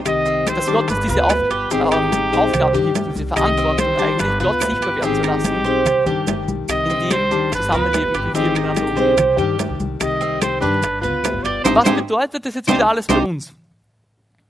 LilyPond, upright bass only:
\new Staff \with { instrumentName = "Upright bass" } { \clef bass \time 4/4 \key c \minor \tempo 4 = 145 c,4. aes,,8 g,,8 d,8. g,,16 g,,8 | aes,,4. b,,8 c,8 g,8. c,16 c,8 | c,4. aes,,8 g,,8 d,8. g,,16 g,,8 | aes,,4. b,,8 c,8 g,8 g,,8 b,,8 |
c,4. d,8 g,,8 d,8. g,,16 g,,8 | aes,,4. b,,8 c,8 g,8. c,16 c,8 | c,4. g,8 g,,8 d,8. g,,16 g,,8 | aes,,8 aes,,8 r4. c,8 r8 c,8 | }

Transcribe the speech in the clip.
Dass Gott uns diese Auf, ähm, Aufgabe gibt und diese Verantwortung eigentlich, Gott sichtbar werden zu lassen, in dem Zusammenleben, wie wir miteinander umgehen. Was bedeutet das jetzt wieder alles für uns?